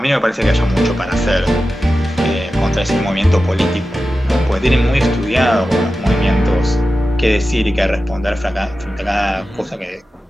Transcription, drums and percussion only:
0.41 kick soft
0.41 ride medium
0.77 kick soft
0.77 snare medium
0.77 hi-hat pedal medium
0.77 ride medium
1.12 kick soft
1.12 ride medium
1.47 kick soft
1.47 snare medium
1.47 hi-hat pedal medium
1.47 ride medium
1.69 ride soft
1.82 kick soft
1.82 ride medium
2.04 ride soft
2.17 kick soft
2.17 snare medium
2.17 hi-hat pedal medium
2.17 ride medium
2.53 kick soft
2.53 ride medium
2.88 kick soft
2.88 snare medium
2.88 hi-hat pedal medium
2.88 ride medium
3.23 kick soft
3.23 ride medium
3.59 kick soft
3.59 snare medium
3.59 hi-hat pedal medium
3.59 ride medium
3.94 kick soft
3.94 ride medium
4.29 kick soft
4.29 snare medium
4.29 hi-hat pedal medium
4.29 ride medium
4.52 ride soft
4.65 kick soft
4.65 ride medium
5.00 kick soft
5.00 snare medium
5.00 hi-hat pedal medium
5.00 ride medium
5.23 ride soft
5.36 kick soft
5.36 ride medium
5.71 kick soft
5.71 snare medium
5.71 hi-hat pedal medium
5.71 ride medium
5.94 ride soft
6.06 kick medium
6.06 crash medium
6.29 cymbal swell soft

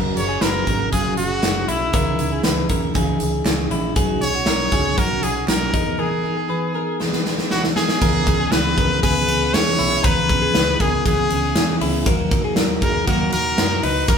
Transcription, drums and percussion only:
0.17 closed hi-hat medium
0.41 snare loud
0.41 clap medium
0.41 closed hi-hat medium
0.67 kick medium
0.67 closed hi-hat medium
0.93 kick medium
0.93 closed hi-hat medium
1.17 closed hi-hat medium
1.43 snare loud
1.43 clap medium
1.43 closed hi-hat medium
1.69 closed hi-hat medium
1.93 kick loud
1.93 closed hi-hat medium
2.19 closed hi-hat medium
2.44 snare loud
2.44 clap medium
2.44 closed hi-hat medium
2.69 kick medium
2.69 closed hi-hat medium
2.95 kick medium
2.95 closed hi-hat medium
3.20 closed hi-hat medium
3.46 snare loud
3.46 clap loud
3.46 closed hi-hat medium
3.71 closed hi-hat medium
3.96 kick loud
3.96 closed hi-hat loud
4.22 closed hi-hat medium
4.46 snare loud
4.46 clap medium
4.46 closed hi-hat medium
4.72 kick medium
4.72 closed hi-hat medium
4.98 kick medium
4.98 closed hi-hat medium
5.23 closed hi-hat medium
5.48 snare loud
5.48 clap medium
5.48 closed hi-hat medium
5.74 kick medium
5.74 closed hi-hat medium
7.00 snare medium
7.13 snare medium
7.26 snare medium
7.38 snare medium
7.51 snare medium
7.64 snare medium
7.76 snare loud
7.89 snare medium
8.02 kick loud
8.02 crash medium
8.27 kick medium
8.27 ride medium
8.52 snare loud
8.52 ride medium
8.78 kick medium
8.78 ride medium
9.03 kick medium
9.03 ride medium
9.28 ride medium
9.54 snare loud
9.54 ride medium
9.80 open hi-hat medium
9.80 ride medium
10.04 kick loud
10.04 hi-hat pedal medium
10.04 ride medium
10.29 kick medium
10.29 ride medium
10.55 snare loud
10.55 ride medium
10.80 kick medium
10.80 ride medium
11.06 kick medium
11.06 ride medium
11.30 ride medium
11.56 snare loud
11.56 ride medium
11.81 open hi-hat medium
11.81 ride medium
12.06 kick loud
12.06 hi-hat pedal medium
12.06 ride medium
12.31 kick loud
12.31 ride medium
12.56 snare loud
12.56 ride medium
12.82 kick medium
12.82 ride medium
13.07 kick medium
13.07 ride medium
13.32 ride medium
13.58 snare loud
13.58 ride medium
13.83 open hi-hat medium
13.83 ride medium
14.08 kick loud
14.08 hi-hat pedal medium
14.08 ride medium

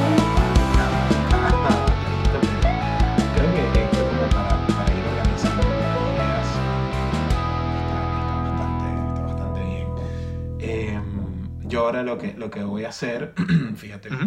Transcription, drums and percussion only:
0.18 snare loud
0.18 open hi-hat medium
0.37 kick medium
0.37 open hi-hat medium
0.55 kick loud
0.55 open hi-hat loud
0.73 kick loud
0.73 open hi-hat medium
0.92 high tom medium
1.11 snare loud
1.30 kick medium
1.30 open hi-hat soft
1.50 kick medium
1.70 snare medium
1.70 open hi-hat soft
1.87 kick medium
2.07 open hi-hat soft
2.25 kick medium
2.43 snare loud
2.43 open hi-hat soft
2.62 kick medium
2.82 open hi-hat soft
3.00 kick medium
3.18 snare loud
3.18 open hi-hat medium
3.37 kick medium
3.55 open hi-hat soft
3.75 kick medium
3.92 snare medium
3.92 open hi-hat soft
4.31 kick medium
4.31 open hi-hat soft
4.50 kick medium
4.69 snare medium
4.69 open hi-hat soft
4.87 kick medium
5.07 open hi-hat soft
5.25 kick medium
5.44 snare medium
5.44 open hi-hat soft
5.62 kick medium
5.82 open hi-hat soft
6.19 open hi-hat soft
6.56 open hi-hat soft
6.93 open hi-hat soft
7.13 snare soft
7.30 kick medium
7.30 ride medium

